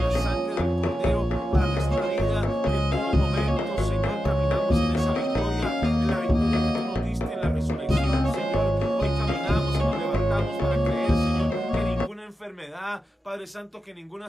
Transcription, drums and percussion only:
0.15 davul high medium
0.57 davul high medium
0.71 davul high soft
0.83 davul high medium
0.94 davul high soft
1.04 davul high medium
1.04 davul low medium
1.17 davul high soft
1.31 davul high medium
1.42 davul high soft
1.53 davul low medium
1.64 davul high soft
1.77 davul high medium
1.88 davul high soft
1.98 davul high medium
2.08 davul high soft
2.18 davul high medium
2.31 davul high soft
2.43 davul high medium
2.64 davul high medium
2.79 davul high soft
2.92 davul high medium
3.02 davul high soft
3.13 davul low medium
3.25 davul high soft
3.38 davul high medium
3.47 davul high soft
3.59 davul high medium
3.68 davul high soft
3.78 davul high medium
3.91 davul high soft
4.04 davul high medium
4.25 davul high medium
4.38 davul high soft
4.51 davul high medium
4.61 davul high soft
4.70 davul low medium
4.83 davul high soft
4.95 davul high medium
5.06 davul high soft
5.16 davul high medium
5.27 davul high soft
5.35 davul high medium
5.49 davul high soft
5.62 davul high medium
5.83 davul high medium
5.96 davul high soft
6.09 davul high medium
6.19 davul high soft
6.29 davul low medium
6.41 davul high soft
6.53 davul high medium
6.64 davul high soft
6.75 davul high medium
6.85 davul high soft
6.96 davul high medium
7.21 davul high medium
7.33 davul high soft
7.43 davul high medium
7.43 davul low medium
7.57 davul high soft
7.70 davul high medium
7.80 davul high soft
7.90 davul low medium
8.03 davul high soft
8.13 davul high medium
8.24 davul high soft
8.34 davul high medium
8.54 davul high medium
8.68 davul high soft
8.81 davul high medium
9.02 davul high medium
9.16 davul high soft
9.29 davul high medium
9.41 davul high soft
9.50 davul low medium
9.63 davul high soft
9.75 davul high medium
9.84 davul high soft
9.93 davul high medium
10.04 davul high soft
10.15 davul high medium
10.27 davul high soft
10.39 davul high medium
10.60 davul high medium
10.73 davul high soft
10.86 davul high medium
10.97 davul high soft
11.08 davul low medium
11.22 davul high soft
11.42 davul high soft
11.52 davul high medium
11.64 davul high soft
11.74 davul high medium
11.87 davul high soft
12.00 davul high medium

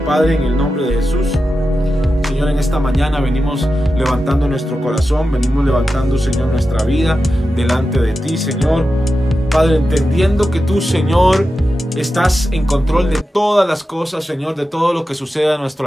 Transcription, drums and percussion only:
1.34 kick loud
2.04 kick medium
2.26 clap medium
2.95 kick medium
3.86 kick medium
4.07 clap loud
4.31 kick medium
4.98 kick loud
4.98 closed hi-hat medium
5.43 closed hi-hat medium
5.88 clap medium
5.88 closed hi-hat medium
6.33 closed hi-hat medium
6.58 kick medium
6.79 closed hi-hat medium
7.25 kick medium
7.25 closed hi-hat medium
7.69 clap loud
7.69 closed hi-hat medium
7.95 kick medium
8.16 closed hi-hat medium
8.28 closed hi-hat soft
8.41 closed hi-hat soft
8.51 closed hi-hat soft
8.61 kick loud
8.61 closed hi-hat medium
9.07 closed hi-hat medium
9.31 kick medium
9.52 clap loud
9.52 closed hi-hat medium
9.97 closed hi-hat medium
10.22 kick medium
10.43 closed hi-hat medium
10.88 closed hi-hat medium
11.13 kick medium
11.33 clap loud
11.33 closed hi-hat medium
11.59 kick medium
11.80 closed hi-hat medium
11.92 closed hi-hat medium
12.04 closed hi-hat soft
12.14 closed hi-hat soft
12.25 kick loud
12.25 closed hi-hat medium
12.70 closed hi-hat medium
13.15 clap medium
13.15 closed hi-hat medium

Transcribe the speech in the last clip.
Padre, en el nombre de Jesús. Señor, en esta mañana venimos levantando nuestro corazón, venimos levantando, Señor, nuestra vida delante de ti, Señor. Padre, entendiendo que tú, Señor, estás en control de todas las cosas, Señor, de todo lo que sucede a nuestro